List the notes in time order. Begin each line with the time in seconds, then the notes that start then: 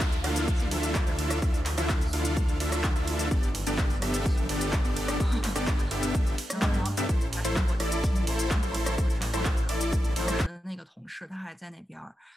Already playing: D2 D4 E4 F4 A4 E5, downlifter
0.01 kick, clap, closed hi-hat, shaker
0.12 closed hi-hat, shaker
0.24 D2 D4 E4 F4 A4 F5, cross-stick, open hi-hat, ride
0.36 closed hi-hat, shaker
0.48 kick, closed hi-hat, shaker
0.60 closed hi-hat, shaker
0.71 D2 D4 E4 F4 A4 E5, open hi-hat, ride
0.83 closed hi-hat, shaker
0.95 kick, clap, closed hi-hat, shaker
1.07 D2 D4 E4 F4 A4 E5, closed hi-hat, shaker
1.19 open hi-hat, ride
1.30 cross-stick, closed hi-hat, shaker
1.42 D2 D4 E4 F4 A4 E5, kick, closed hi-hat, shaker
1.54 closed hi-hat, shaker
1.66 clap, open hi-hat, ride
1.78 D2 D4 E4 F4 A4 E5, cross-stick, closed hi-hat, shaker
1.89 kick, clap, closed hi-hat, shaker
2.01 closed hi-hat, shaker
2.13 D2 D4 E4 F4 A4 F5, open hi-hat, ride
2.25 closed hi-hat, shaker
2.37 kick, closed hi-hat, shaker
2.48 closed hi-hat, shaker
2.60 D2 D4 E4 F4 A4 E5, open hi-hat, ride
2.72 cross-stick, closed hi-hat, shaker
2.84 kick, clap, closed hi-hat, shaker
2.96 D2 D4 E4 F4 A4 E5, closed hi-hat, shaker
3.08 open hi-hat, ride
3.19 closed hi-hat, shaker
3.31 G1 B3 D4 G4 A4 D5, kick, closed hi-hat, shaker
3.43 closed hi-hat, shaker
3.55 open hi-hat, ride
3.67 G1 B3 D4 G4 A4 D5, closed hi-hat, shaker
3.78 kick, clap, closed hi-hat, shaker
3.90 closed hi-hat, shaker
4.02 G1 B3 D4 G4 A4 E5, cross-stick, open hi-hat, ride
4.14 closed hi-hat, shaker
4.26 kick, closed hi-hat, shaker
4.38 closed hi-hat, shaker
4.49 G1 B3 D4 G4 A4 D5, open hi-hat, ride
4.61 closed hi-hat, shaker
4.73 kick, clap, closed hi-hat, shaker
4.85 G1 B3 D4 G4 A4 D5, closed hi-hat, shaker
4.96 open hi-hat, ride
5.08 cross-stick, closed hi-hat, shaker
5.20 G1 B3 D4 G4 A4 D5, kick, closed hi-hat, shaker
5.32 closed hi-hat, shaker
5.44 clap, open hi-hat, ride
5.56 G1 B3 D4 G4 A4 D5, cross-stick, closed hi-hat, shaker
5.67 kick, clap, closed hi-hat, shaker
5.79 closed hi-hat, shaker
5.91 G1 B3 D4 G4 A4 E5, open hi-hat, ride
6.03 closed hi-hat, shaker
6.15 kick, closed hi-hat, shaker
6.26 closed hi-hat, shaker
6.38 open hi-hat, ride
6.50 cross-stick, closed hi-hat, shaker
6.62 G2 B3 D4 G4 A4 E5, kick, clap, closed hi-hat, shaker
6.74 closed hi-hat, shaker
6.86 open hi-hat, ride
6.97 G2 B3 D4 G4 A4 E5, closed hi-hat, shaker
7.09 A1 E4 A4 C5, kick, closed hi-hat, shaker
7.21 closed hi-hat, shaker
7.33 open hi-hat, ride
7.45 A1 E4 A4 C5, closed hi-hat, shaker
7.56 kick, clap, closed hi-hat, shaker
7.68 closed hi-hat, shaker
7.80 A1 E4 A4 D5, cross-stick, open hi-hat, ride
7.92 closed hi-hat, shaker
8.04 kick, closed hi-hat, shaker
8.15 closed hi-hat, shaker
8.27 A1 E4 A4 C5, open hi-hat, ride
8.39 closed hi-hat, shaker
8.51 kick, clap, closed hi-hat, shaker
8.63 A1 E4 A4 C5, closed hi-hat, shaker
8.74 open hi-hat, ride
8.86 cross-stick, closed hi-hat, shaker
8.98 A1 E4 A4 C5, kick, closed hi-hat, shaker
9.10 closed hi-hat, shaker
9.22 clap, open hi-hat, ride
9.34 A1 E4 A4 C5, cross-stick, closed hi-hat, shaker
9.45 kick, clap, closed hi-hat, shaker
9.57 closed hi-hat, shaker
9.69 A1 E4 A4 D5, open hi-hat, ride
9.81 closed hi-hat, shaker
9.93 kick, closed hi-hat, shaker
10.04 closed hi-hat, shaker
10.16 A1 E4 A4 C5, open hi-hat, ride
10.28 cross-stick, closed hi-hat, shaker
10.40 kick, clap, closed hi-hat, shaker